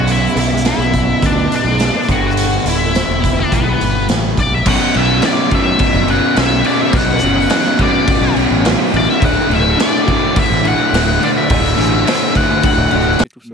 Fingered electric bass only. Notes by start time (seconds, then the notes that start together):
Already playing: B1
0.35 B1
0.78 B1
1.22 D2
1.64 B1
2.09 G1
2.65 D1
3.08 E1
3.53 B1
3.80 G1
4.10 A1
4.37 B1
4.65 B1
4.96 B1
5.94 F#1
6.37 B1
6.93 B1
7.22 F#1
8.21 B1
8.36 B1
8.50 A1
8.93 A1
9.22 D1
9.49 D1
10.50 A1
10.93 D1
11.50 D1
11.78 A1
12.77 D1
12.92 C#1
13.20 B0